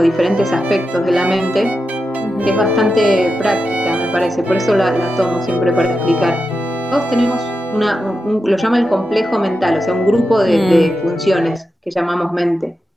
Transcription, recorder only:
0.00 0.36 F#4 medium
0.36 0.86 E4 medium
0.88 1.38 E4 medium
1.40 1.89 E4 medium
1.91 2.40 E4 medium
2.41 2.91 E4 medium
2.92 3.42 E4 medium
3.43 4.18 E4 medium
4.44 5.48 E4 medium
5.46 5.98 A4 medium
5.99 6.52 A4 medium
5.99 6.04 B4 medium
6.51 8.33 G4 medium
8.59 8.65 G5 medium
8.85 8.91 D5 medium
9.10 9.38 E5 medium
9.36 9.61 F#5 medium
9.61 10.14 E5 medium
10.12 10.40 D5 medium
10.38 10.64 C5 medium
10.64 11.17 B4 medium
11.16 11.40 A4 medium
11.41 11.47 B4 medium

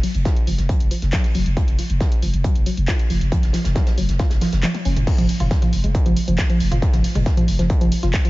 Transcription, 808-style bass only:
0.15 0.25 F1 medium
0.47 0.58 F1 loud
0.58 0.69 F1 medium
0.80 0.91 F1 medium
1.02 1.13 F1 medium
1.35 1.45 F1 loud
1.46 1.57 F1 medium
1.68 1.78 F1 medium
1.90 2.00 F1 medium
2.22 2.33 F1 loud
2.34 2.44 F1 medium
2.55 2.66 F1 medium
2.77 2.88 F1 medium
3.10 3.21 F1 loud
3.21 3.32 F1 medium
3.43 3.54 F1 medium
3.65 3.75 F1 medium
3.98 4.08 F1 loud
4.09 4.19 F1 medium
4.31 4.41 F1 medium
4.53 4.63 F1 medium
4.85 4.96 F1 loud
4.96 5.07 F1 medium
5.18 5.29 F1 medium
5.40 5.51 F1 medium
5.73 5.83 F1 loud
5.84 5.94 F1 medium
6.06 6.16 F1 medium
6.28 6.38 F1 medium
6.60 6.71 F1 loud
6.72 6.82 F1 medium
6.93 7.04 F1 medium
7.15 7.26 F1 medium
7.48 7.59 F1 loud
7.59 7.70 F1 medium
7.81 7.92 F1 medium
8.03 8.13 F1 medium

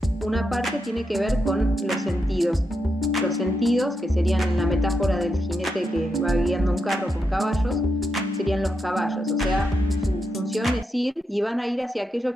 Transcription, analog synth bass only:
0.03 0.17 A1 loud
1.28 1.42 E1 loud
1.60 1.73 A1 loud
2.22 2.36 G1 medium
2.53 2.67 A1 loud
4.10 4.67 D2 medium
4.71 4.97 A1 medium
5.03 5.17 A1 loud
6.28 6.42 E1 medium
6.59 6.73 A1 loud
7.21 7.35 G1 medium
7.53 7.67 A1 loud
9.41 9.66 E1 medium
9.72 9.97 C#2 medium
10.03 10.17 A1 loud

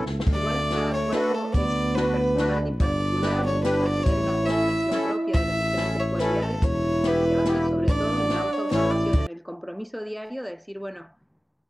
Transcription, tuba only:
0.05 0.24 C#2 medium
0.26 1.09 D2 medium
1.54 2.81 D2 medium
2.80 4.08 G1 loud
4.06 4.89 A1 medium
5.34 6.64 A1 medium
6.62 7.89 E1 medium
7.88 8.43 A1 medium
8.71 9.15 A1 loud
9.13 9.27 D2 medium

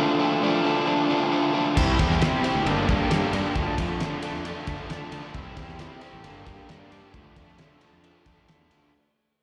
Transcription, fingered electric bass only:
1.77 1.95 C2 loud
1.99 2.23 E2 medium
2.21 2.39 C3 loud
2.55 2.64 D2 medium
2.65 2.83 G1 medium
2.89 2.98 G2 medium
3.11 3.20 G2 medium
3.33 3.42 G2 loud
3.56 3.73 D2 medium
3.78 4.02 F2 medium
4.00 4.18 D3 loud
4.34 4.51 F2 medium
4.67 4.76 D3 medium
4.90 4.99 D3 medium
5.12 5.21 D3 loud
5.34 5.52 C2 loud
5.57 5.81 E2 medium
5.79 5.97 C3 loud
6.13 6.22 A1 medium
6.24 6.42 G1 medium
6.47 6.55 G2 medium
6.69 6.78 G2 medium
6.92 7.00 G2 loud
7.14 7.31 D2 loud
7.36 7.60 F2 medium
7.58 7.76 D3 loud
7.92 8.09 F2 medium
8.26 8.46 F2 medium
8.48 8.68 E2 medium
8.71 8.90 D2 medium

